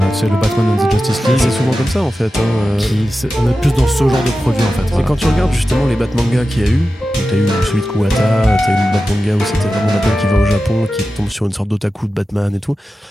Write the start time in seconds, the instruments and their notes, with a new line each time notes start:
Already playing: upright bass G2, hollow-body jazz guitar G3 A#3 F4 A4, trombone D4
0.29 trombone E4
0.43 upright bass A2, trombone F4, kick, hi-hat pedal, ride
0.77 trombone G4
0.91 upright bass C3, trombone A4, kick, ride
1.08 snare
1.23 trombone C5, snare
1.38 upright bass G2, hollow-body jazz guitar A#3 E4 A4, kick, hi-hat pedal, ride
1.55 snare
1.71 snare, ride
1.87 upright bass F2, kick, ride
2.34 upright bass D2, hollow-body jazz guitar F3 A3 D4 G4, kick, hi-hat pedal, ride
2.82 upright bass C2, kick, ride
3.30 upright bass A#1, trombone A4, kick, hi-hat pedal, ride
3.46 trombone C4
3.56 trombone F4
3.63 ride
3.69 trombone A4
3.78 upright bass C2, trombone A#4, kick, ride
3.95 trombone A4
4.05 trombone G4
4.12 snare
4.17 trombone F4
4.26 upright bass A#1, trombone D#4, kick, hi-hat pedal, ride
4.42 trombone D4
4.53 trombone C4
4.59 snare, ride
4.67 trombone A#3
4.74 upright bass F1, kick
4.79 trombone A3
4.91 trombone F3
5.22 upright bass F#1, hollow-body jazz guitar F3 A3 D#4 F#4, kick, hi-hat pedal, ride
5.54 ride
5.69 upright bass A#1, hollow-body jazz guitar A#3 D4 A4 C5, kick, ride
6.18 upright bass C2, kick, hi-hat pedal, ride
6.51 ride
6.66 upright bass F2, kick, ride
6.98 clarinet C5, muted upright bass stroke
7.14 upright bass C3, kick, hi-hat pedal, ride
7.19 clarinet A#4
7.47 clarinet A4, snare, ride
7.62 upright bass A2, kick, ride
7.68 clarinet G4
7.99 clarinet B4
8.10 upright bass B2, hollow-body jazz guitar A3 C4 G4 B4, kick, snare, hi-hat pedal, ride
8.16 clarinet E5
8.44 clarinet F#5, kick, ride
8.58 upright bass F#2, kick, ride
8.75 snare
8.92 snare
9.07 upright bass A2, kick, hi-hat pedal, ride
9.40 hollow-body jazz guitar G3 A#3 F4 A4, snare, ride
9.54 upright bass G2, kick, ride
9.59 clarinet E5
9.71 snare
9.87 snare
10.02 upright bass F2, hollow-body jazz guitar G3 A#3 F4 A4, kick, snare, hi-hat pedal, ride
10.09 clarinet D5
10.36 kick
10.51 upright bass D2, kick, ride
10.56 clarinet C5
10.88 clarinet A#4
10.99 upright bass A#1, kick, hi-hat pedal, ride